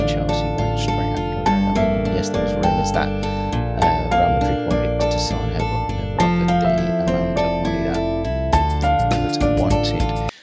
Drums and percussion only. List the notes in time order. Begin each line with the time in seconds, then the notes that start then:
8.53 kick, shaker
8.70 shaker
8.83 shaker
8.99 shaker
9.11 cross-stick, shaker
9.29 shaker
9.41 kick, shaker
9.57 kick, shaker
9.70 kick, shaker
9.87 shaker
10.00 kick, shaker
10.16 shaker